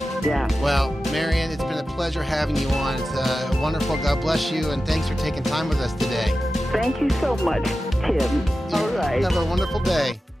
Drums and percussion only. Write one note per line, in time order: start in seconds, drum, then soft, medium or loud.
0.09 snare soft
0.22 closed hi-hat medium
0.49 kick loud
0.49 snare loud
0.49 closed hi-hat medium
0.77 kick loud
0.77 closed hi-hat medium
1.04 snare loud
1.04 closed hi-hat medium
1.32 kick medium
1.32 closed hi-hat medium
2.57 snare medium
2.70 kick loud
2.70 snare medium
2.70 closed hi-hat medium
2.98 closed hi-hat medium
3.25 snare loud
3.25 closed hi-hat medium
3.52 kick medium
3.52 closed hi-hat medium
3.80 snare loud
3.80 closed hi-hat loud
4.07 kick medium
4.07 closed hi-hat medium
4.34 snare loud
4.34 closed hi-hat medium
4.63 closed hi-hat medium
4.90 kick loud
4.90 snare loud
4.90 closed hi-hat medium
5.18 closed hi-hat medium
5.45 snare loud
5.45 closed hi-hat medium
5.72 kick medium
5.72 closed hi-hat medium
6.00 snare loud
6.00 closed hi-hat loud
6.27 kick medium
6.27 closed hi-hat medium
6.54 snare loud
6.54 closed hi-hat medium
6.83 closed hi-hat medium
7.10 kick loud
7.10 snare loud
7.10 closed hi-hat medium
7.38 closed hi-hat medium
7.65 snare loud
7.65 closed hi-hat medium
7.92 kick medium
7.92 closed hi-hat medium
8.20 snare loud
8.20 closed hi-hat loud
8.47 kick medium
8.47 closed hi-hat medium
8.74 snare loud
8.74 closed hi-hat medium
9.03 closed hi-hat medium
9.30 kick loud
9.30 snare loud
9.30 closed hi-hat medium
9.57 kick medium
9.57 closed hi-hat medium
9.85 snare loud
9.85 closed hi-hat medium